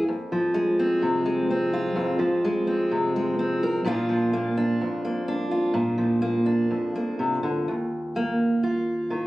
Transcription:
0.08 F2
0.32 F3
0.54 G#3
0.79 C4
1.02 C3
1.26 G#3
1.51 C4
1.73 F4
1.96 F2
2.19 F3
2.45 G#3
2.67 C4
2.91 C3
3.16 G#3
3.39 C4
3.63 A#4
3.85 A#2 F3 A#3 D4 F4
4.09 F3
4.33 A#3
4.57 D4
4.81 F2
5.05 A#3
5.28 D4
5.51 F4
5.74 A#2
5.98 F3
6.22 A#3
6.46 D4
6.71 F2
6.95 A#3
7.19 C3
7.43 D3
7.68 D#2
8.16 A#3
8.63 F4
9.10 D#3

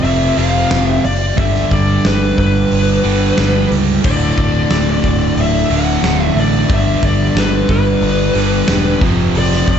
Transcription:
Already playing: F2 C3 F3 C4 G4
0.03 F1 F2 C3 F3 E5, open hi-hat
0.36 F1 F2 C3 F3 F5, open hi-hat
0.71 F1, snare, open hi-hat
0.86 E5
1.04 F#1 D5, open hi-hat
1.36 G1 G2 D3 G3 D4 A4 E5, kick, open hi-hat
1.55 snare
1.71 G1 D5, kick, open hi-hat
2.05 G1 B4, snare, open hi-hat
2.38 G1 B4, kick, open hi-hat
2.72 G1, open hi-hat
3.03 G1 G2 D3 G3, open hi-hat
3.37 G1 G2 D3 G3, snare, open hi-hat
3.71 C#2, open hi-hat
4.03 D1 D2 A2 D3 D4 D5 E5, kick, crash
4.38 D1 D5, kick, open hi-hat
4.71 D1, snare, open hi-hat
5.04 D1, kick, open hi-hat
5.37 D1, open hi-hat
5.41 E5
5.70 D1 D2 A2 D3 F#5, open hi-hat
6.02 D1 D2 A2 D3, snare, open hi-hat
6.24 E5
6.36 A1 D5, open hi-hat
6.67 G1 G2 D3 G3 A4, kick, open hi-hat
6.74 E5
7.03 G1 D5, kick, open hi-hat
7.35 G1 B4, snare, open hi-hat
7.69 G1 B4, kick, open hi-hat
8.02 G1, open hi-hat
8.34 G1 D3 G3, open hi-hat
8.39 G2
8.68 E1 G2 D3 G3, snare, open hi-hat
8.99 F1 F2 C3 F3 C4 G4, kick, open hi-hat
9.35 F1 D5, open hi-hat
9.52 snare
9.68 F1 D5, kick, open hi-hat

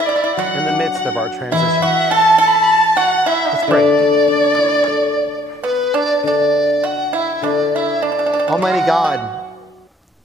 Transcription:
Already playing: D3
0.00 E4
0.06 E4 D5
0.16 E4
0.24 E4
0.36 F#3 F#4 F#5
0.68 D4
0.95 F#4 F#5
1.51 E3 E4 E5
1.82 F#4 F#5
2.10 A4 A5
2.38 A4 A5
2.47 B5
2.56 A5
2.63 B5
2.71 A5
2.97 F#4 F#5
3.26 E4 E5
3.48 D4
3.62 E4
3.67 D3 D4 D5
3.99 A3
4.28 D4
4.58 E4
4.88 A4
5.63 B3 B4
5.94 D4 D5
6.23 D3 D5
6.27 D4
6.84 F#4 F#5
7.13 E4 E5
7.42 D3 D4
7.46 D5
7.75 E4 E5
8.02 D4 D5
8.12 D4
8.19 D4
8.26 D4
8.33 D4
8.39 D4
8.48 D4
8.58 F#3 F#5
8.62 F#4
9.04 F#4

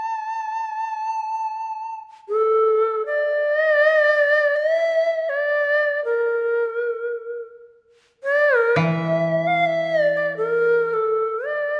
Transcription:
Already playing: A5
2.29 A4
3.06 D5
3.58 D#5
3.72 D5
3.88 D#5
4.02 D5
4.56 E5
5.29 D5
6.05 A#4
8.24 D5
8.58 A#4
8.76 E3 E5 F5
9.47 F5
9.66 E5
10.01 D5
10.17 D5
10.37 A#4
10.93 A4
11.45 D5

